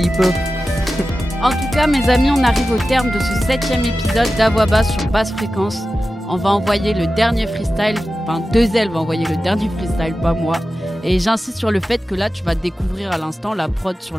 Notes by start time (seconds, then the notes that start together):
0.03 E1 E2 E3 E4 G4 B4 E5, kick, closed hi-hat
0.14 closed hi-hat
0.25 G5, snare, closed hi-hat
0.35 E1, kick, closed hi-hat
0.46 closed hi-hat
0.67 E1 E2 D5, kick, open hi-hat
0.78 closed hi-hat
0.88 E5, snare, closed hi-hat
0.99 closed hi-hat
1.09 E1 E2 F5, kick
1.20 kick, closed hi-hat
1.30 G3 G5, closed hi-hat
1.51 E2 B3, closed hi-hat
1.62 E1, closed hi-hat
1.72 F1 F2 A3 C4 F4 F5, kick, closed hi-hat
1.83 closed hi-hat
1.93 F5 A5, closed hi-hat
2.04 C2, kick, closed hi-hat
2.15 closed hi-hat
2.36 F2 G5, closed hi-hat
2.47 closed hi-hat
2.57 F2, snare, closed hi-hat
2.68 closed hi-hat
2.78 F1 F2 A5, kick
2.89 closed hi-hat
2.99 A3 F5, closed hi-hat
3.20 F1 C4, kick, closed hi-hat
3.31 closed hi-hat
3.41 E1 E2 E3 E4 G#4 B4 E5, kick, closed hi-hat
3.52 closed hi-hat
3.63 E5, snare, closed hi-hat
3.73 E1, kick, closed hi-hat
3.84 closed hi-hat
4.05 E1 E2 D5, kick, open hi-hat
4.16 closed hi-hat
4.26 E2 E5, snare, closed hi-hat
4.37 closed hi-hat
4.47 E2 F5, kick
4.58 kick, closed hi-hat
4.68 G#3 G#5, kick, closed hi-hat
4.75 kick, closed hi-hat
4.82 closed hi-hat
4.89 D1 B3, kick, closed hi-hat
5.00 E2, snare, closed hi-hat
5.11 A2 A3 E4 C5 E5
5.32 A5
5.73 A2 G5
5.95 A2
6.16 A2 A5
6.38 A3 E5
6.59 C4
6.80 E2 E3 G4 B4 E5
7.43 E2 D5
7.64 E2 E5
7.85 F5
8.06 G3 G5
8.27 B3
8.48 F2 F3 A4 C5 F5
8.69 A5
9.12 F2 G5
9.33 F2
9.54 F2 A5
9.75 A3 F5
9.96 C4
10.17 E2 E3 G#4 B4 E5
10.81 E2 D5
11.02 E2 E5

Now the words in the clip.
hip-hop. En tout cas, mes amis, on arrive au terme de ce septième épisode d'Avoix Basse sur basse fréquence. On va envoyer le dernier freestyle, enfin deux ailes va envoyer le dernier freestyle, pas moi. Et j'insiste sur le fait que là, tu vas découvrir à l'instant la prod sur